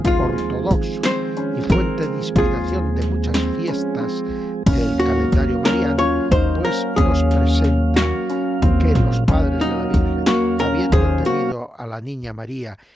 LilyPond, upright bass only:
\new Staff \with { instrumentName = "Upright bass" } { \clef bass \time 7/8 \key ees \dorian \tempo 4 = 91 ees,4 ees4. ees4 | ees,2 r4. | ees,4 ees,4. ees,8 r8 | ees,2 r8 ees,8 bes,,8 |
ees,4 ees,4. ees,8 r8 | }